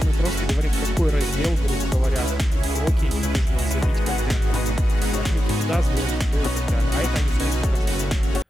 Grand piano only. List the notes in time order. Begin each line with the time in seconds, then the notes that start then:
3.81 G#2 G#3 D#4 F#4 B4
4.53 G#2 G#3 D#4 F#4 B4
5.12 G#2 G#3 D#4 F#4 C#5
5.72 B2 B3 D#4 F#4 C#5
6.43 B2 B3 D#4 F#4 C#5
7.03 B2 B3 D#4 F#4 D#5
7.62 A3 C#4 F#4 C#5
8.34 A3 C#4 F#4 C#5